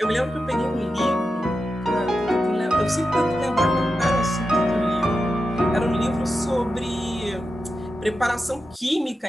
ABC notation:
X:1
M:3/4
L:1/8
Q:1/4=125
K:Ebm
V:1 name="Grand piano"
[ee']2 [Bb]2 [dd']2 | [=B=b]2 [_B_b] [Aa] [^F^f]2 | [ee']2 [cc']2 [=c=c']2 | [dd']2 [ee']2 [=d=d']2 |
[E,,,B,,,G,B,EGe']6- | [E,,,B,,,G,B,EGe']6 |]
V:2 name="Grand piano"
E,,2 [G,B,E]2 [G,B,E]2 | =B,,,2 [^F,=B,^D]2 [F,B,D]2 | A,,,2 [F,CF]2 [=A,,,^F,=CE]2 | B,,,2 [G,B,E]2 [B,,,A,B,F]2 |
z6 | z6 |]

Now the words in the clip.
eu me lembro que eu peguei um livro, cara, eu tô tentando lembrar, eu sempre tento lembrar qual era o assunto do livro. Era um livro sobre preparação química